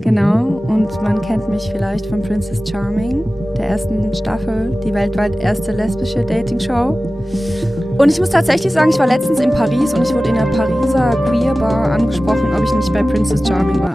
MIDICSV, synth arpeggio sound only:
0, 0, Header, 1, 2, 480
1, 0, Start_track
1, 0, Tempo, 582524
1, 1484, Time_signature, 4, 2, 24, 8
1, 11434, End_track
2, 0, Start_track
2, 0, Title_t, "Synth arpeggio sound"
2, 0, Program_c, 0, 84
2, 44, Note_on_c, 0, 55, 79
2, 154, Note_off_c, 0, 55, 0
2, 163, Note_on_c, 0, 43, 70
2, 237, Note_off_c, 0, 43, 0
2, 283, Note_on_c, 0, 46, 93
2, 394, Note_off_c, 0, 46, 0
2, 404, Note_on_c, 0, 53, 75
2, 477, Note_off_c, 0, 53, 0
2, 524, Note_on_c, 0, 48, 76
2, 568, Note_off_c, 0, 48, 0
2, 643, Note_on_c, 0, 55, 73
2, 754, Note_off_c, 0, 55, 0
2, 764, Note_on_c, 0, 43, 74
2, 838, Note_off_c, 0, 43, 0
2, 883, Note_on_c, 0, 46, 97
2, 994, Note_off_c, 0, 46, 0
2, 1004, Note_on_c, 0, 53, 75
2, 1077, Note_off_c, 0, 53, 0
2, 1124, Note_on_c, 0, 48, 74
2, 1168, Note_off_c, 0, 48, 0
2, 1244, Note_on_c, 0, 55, 73
2, 1354, Note_off_c, 0, 55, 0
2, 1364, Note_on_c, 0, 43, 75
2, 1438, Note_off_c, 0, 43, 0
2, 1483, Note_on_c, 0, 46, 94
2, 1594, Note_off_c, 0, 46, 0
2, 1604, Note_on_c, 0, 53, 72
2, 1678, Note_off_c, 0, 53, 0
2, 1724, Note_on_c, 0, 48, 73
2, 1768, Note_off_c, 0, 48, 0
2, 1844, Note_on_c, 0, 55, 73
2, 1954, Note_off_c, 0, 55, 0
2, 1964, Note_on_c, 0, 43, 81
2, 2038, Note_off_c, 0, 43, 0
2, 2083, Note_on_c, 0, 46, 99
2, 2194, Note_off_c, 0, 46, 0
2, 2204, Note_on_c, 0, 53, 72
2, 2278, Note_off_c, 0, 53, 0
2, 2324, Note_on_c, 0, 48, 71
2, 2368, Note_off_c, 0, 48, 0
2, 2444, Note_on_c, 0, 55, 77
2, 2555, Note_off_c, 0, 55, 0
2, 2564, Note_on_c, 0, 43, 75
2, 2638, Note_off_c, 0, 43, 0
2, 2683, Note_on_c, 0, 46, 97
2, 2794, Note_off_c, 0, 46, 0
2, 2803, Note_on_c, 0, 53, 73
2, 2877, Note_off_c, 0, 53, 0
2, 2923, Note_on_c, 0, 48, 80
2, 2968, Note_off_c, 0, 48, 0
2, 3042, Note_on_c, 0, 55, 76
2, 3153, Note_off_c, 0, 55, 0
2, 3162, Note_on_c, 0, 43, 74
2, 3237, Note_off_c, 0, 43, 0
2, 3283, Note_on_c, 0, 46, 98
2, 3394, Note_off_c, 0, 46, 0
2, 3402, Note_on_c, 0, 53, 77
2, 3477, Note_off_c, 0, 53, 0
2, 3522, Note_on_c, 0, 48, 75
2, 3567, Note_off_c, 0, 48, 0
2, 3643, Note_on_c, 0, 55, 75
2, 3754, Note_off_c, 0, 55, 0
2, 3762, Note_on_c, 0, 43, 71
2, 3837, Note_off_c, 0, 43, 0
2, 3883, Note_on_c, 0, 46, 97
2, 3994, Note_off_c, 0, 46, 0
2, 4003, Note_on_c, 0, 53, 71
2, 4077, Note_off_c, 0, 53, 0
2, 4122, Note_on_c, 0, 48, 71
2, 4167, Note_off_c, 0, 48, 0
2, 4242, Note_on_c, 0, 55, 73
2, 4354, Note_off_c, 0, 55, 0
2, 4362, Note_on_c, 0, 43, 76
2, 4437, Note_off_c, 0, 43, 0
2, 4482, Note_on_c, 0, 46, 99
2, 4594, Note_off_c, 0, 46, 0
2, 4602, Note_on_c, 0, 53, 73
2, 4677, Note_off_c, 0, 53, 0
2, 4721, Note_on_c, 0, 48, 71
2, 4767, Note_off_c, 0, 48, 0
2, 4842, Note_on_c, 0, 55, 78
2, 4953, Note_off_c, 0, 55, 0
2, 4961, Note_on_c, 0, 43, 74
2, 5036, Note_off_c, 0, 43, 0
2, 5082, Note_on_c, 0, 46, 97
2, 5194, Note_off_c, 0, 46, 0
2, 5202, Note_on_c, 0, 53, 75
2, 5277, Note_off_c, 0, 53, 0
2, 5323, Note_on_c, 0, 48, 79
2, 5368, Note_off_c, 0, 48, 0
2, 5444, Note_on_c, 0, 55, 72
2, 5554, Note_off_c, 0, 55, 0
2, 5563, Note_on_c, 0, 43, 74
2, 5637, Note_off_c, 0, 43, 0
2, 5683, Note_on_c, 0, 46, 97
2, 5794, Note_off_c, 0, 46, 0
2, 5804, Note_on_c, 0, 53, 82
2, 5877, Note_off_c, 0, 53, 0
2, 5923, Note_on_c, 0, 48, 73
2, 5967, Note_off_c, 0, 48, 0
2, 6042, Note_on_c, 0, 55, 71
2, 6154, Note_off_c, 0, 55, 0
2, 6163, Note_on_c, 0, 43, 74
2, 6237, Note_off_c, 0, 43, 0
2, 6283, Note_on_c, 0, 46, 97
2, 6394, Note_off_c, 0, 46, 0
2, 6404, Note_on_c, 0, 53, 74
2, 6477, Note_off_c, 0, 53, 0
2, 6523, Note_on_c, 0, 48, 75
2, 6568, Note_off_c, 0, 48, 0
2, 6644, Note_on_c, 0, 55, 74
2, 6754, Note_off_c, 0, 55, 0
2, 6763, Note_on_c, 0, 43, 77
2, 6837, Note_off_c, 0, 43, 0
2, 6883, Note_on_c, 0, 46, 98
2, 6994, Note_off_c, 0, 46, 0
2, 7002, Note_on_c, 0, 53, 75
2, 7077, Note_off_c, 0, 53, 0
2, 7122, Note_on_c, 0, 48, 72
2, 7167, Note_off_c, 0, 48, 0
2, 7242, Note_on_c, 0, 48, 78
2, 7317, Note_off_c, 0, 48, 0
2, 7362, Note_on_c, 0, 50, 97
2, 7474, Note_off_c, 0, 50, 0
2, 7482, Note_on_c, 0, 58, 75
2, 7527, Note_off_c, 0, 58, 0
2, 7602, Note_on_c, 0, 53, 75
2, 7647, Note_off_c, 0, 53, 0
2, 7722, Note_on_c, 0, 60, 82
2, 7833, Note_off_c, 0, 60, 0
2, 7843, Note_on_c, 0, 48, 71
2, 7917, Note_off_c, 0, 48, 0
2, 7962, Note_on_c, 0, 50, 93
2, 8073, Note_off_c, 0, 50, 0
2, 8082, Note_on_c, 0, 58, 71
2, 8127, Note_off_c, 0, 58, 0
2, 8202, Note_on_c, 0, 53, 75
2, 8247, Note_off_c, 0, 53, 0
2, 8321, Note_on_c, 0, 60, 75
2, 8433, Note_off_c, 0, 60, 0
2, 8442, Note_on_c, 0, 48, 77
2, 8517, Note_off_c, 0, 48, 0
2, 8563, Note_on_c, 0, 50, 96
2, 8674, Note_off_c, 0, 50, 0
2, 8683, Note_on_c, 0, 58, 76
2, 8727, Note_off_c, 0, 58, 0
2, 8803, Note_on_c, 0, 53, 74
2, 8848, Note_off_c, 0, 53, 0
2, 8923, Note_on_c, 0, 60, 77
2, 9034, Note_off_c, 0, 60, 0
2, 9043, Note_on_c, 0, 48, 74
2, 9117, Note_off_c, 0, 48, 0
2, 9161, Note_on_c, 0, 50, 96
2, 9273, Note_off_c, 0, 50, 0
2, 9283, Note_on_c, 0, 58, 76
2, 9328, Note_off_c, 0, 58, 0
2, 9403, Note_on_c, 0, 53, 74
2, 9447, Note_off_c, 0, 53, 0
2, 9523, Note_on_c, 0, 60, 72
2, 9634, Note_off_c, 0, 60, 0
2, 9643, Note_on_c, 0, 48, 82
2, 9717, Note_off_c, 0, 48, 0
2, 9763, Note_on_c, 0, 50, 99
2, 9874, Note_off_c, 0, 50, 0
2, 9883, Note_on_c, 0, 58, 73
2, 9928, Note_off_c, 0, 58, 0
2, 10004, Note_on_c, 0, 53, 72
2, 10048, Note_off_c, 0, 53, 0
2, 10123, Note_on_c, 0, 60, 78
2, 10234, Note_off_c, 0, 60, 0
2, 10244, Note_on_c, 0, 48, 72
2, 10317, Note_off_c, 0, 48, 0
2, 10363, Note_on_c, 0, 50, 100
2, 10474, Note_off_c, 0, 50, 0
2, 10484, Note_on_c, 0, 58, 71
2, 10528, Note_off_c, 0, 58, 0
2, 10603, Note_on_c, 0, 53, 76
2, 10648, Note_off_c, 0, 53, 0
2, 10724, Note_on_c, 0, 60, 75
2, 10835, Note_off_c, 0, 60, 0
2, 10845, Note_on_c, 0, 48, 74
2, 10918, Note_off_c, 0, 48, 0
2, 10964, Note_on_c, 0, 50, 102
2, 11074, Note_off_c, 0, 50, 0
2, 11084, Note_on_c, 0, 58, 80
2, 11128, Note_off_c, 0, 58, 0
2, 11203, Note_on_c, 0, 53, 74
2, 11248, Note_off_c, 0, 53, 0
2, 11323, Note_on_c, 0, 60, 71
2, 11434, Note_off_c, 0, 60, 0
2, 11434, End_track
0, 0, End_of_file